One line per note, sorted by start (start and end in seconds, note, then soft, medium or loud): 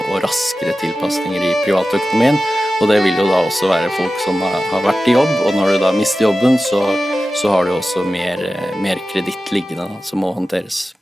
0.00 0.23 A4 medium
0.24 0.60 B4 medium
0.59 0.78 C#5 medium
0.80 0.97 A4 medium
0.97 1.14 D4 medium
1.15 1.31 A4 medium
1.31 1.63 D5 medium
1.62 1.79 C#5 medium
1.78 1.95 B4 medium
1.94 2.90 A4 medium
2.94 3.25 F#4 medium
3.25 3.55 A4 medium
3.56 3.71 B4 medium
3.72 3.87 A4 medium
3.87 4.03 G4 medium
4.04 4.20 B4 medium
4.20 4.83 A4 medium
4.83 5.13 E4 medium
4.83 5.14 B4 medium
5.14 5.47 D5 medium
5.48 5.64 E5 medium
5.64 5.80 D5 medium
5.81 6.13 C5 medium
6.14 6.62 E5 medium
6.65 6.80 C5 medium
6.80 7.11 D4 medium
6.80 7.13 D5 medium
7.12 7.30 C5 medium
7.31 7.48 D5 medium
7.47 7.65 C5 medium
7.65 7.83 A4 medium
7.82 8.17 B4 medium
8.18 8.25 A4 medium
8.36 8.43 C5 medium
8.55 8.71 B4 medium
8.72 8.90 A4 soft
8.90 9.96 G4 medium